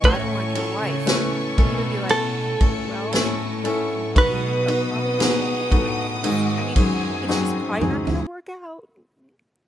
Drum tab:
RD |x-x-x-x-x-x-x-x-|x-x-x-x-x-x-----|
SD |----o-------o---|----o-------o---|
T2 |----------------|--------------o-|
FT |----------------|---------------o|
BD |o-----o---o-----|o-----o---o-----|